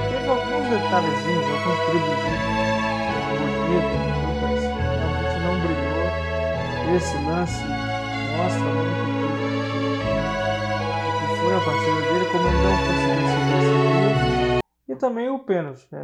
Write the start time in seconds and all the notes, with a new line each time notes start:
Already playing: G#1 G#2 E4 B4
0.02 F#5
0.65 E4 B4 G#5
0.87 B5
1.49 E5 C#6
1.69 B5
2.28 A1 A2 C#5 A5
2.91 G#5
3.10 C#2 A4 F#5
3.31 C#5
3.73 E5
3.93 D2 B4 G#5
4.15 F#5
4.78 E1 E2 A4 C#5 F#5
5.66 E5
6.56 E1 E2 G#4 B4 A5
6.79 G#5
7.47 A1 A2 C#4 C#5 F#5
8.15 F5
8.35 C#4 B4 C#5 E5
8.55 B4
9.19 A4 C#5
9.40 D5
10.01 G#1 E4 C#5 E5
10.05 G#2
10.21 F#5
10.81 E4 B4 G#5
10.85 B4
11.02 B5
11.63 E4 B4 C#6
11.82 B5
12.45 C#2 C#3 E4 C#5 A5
12.90 B4
13.09 G#5
13.29 A4 F#5
13.33 F#4 A4
13.51 C#5
13.71 E5
14.15 B1 B2 F#4 A4 F#5
14.39 D#5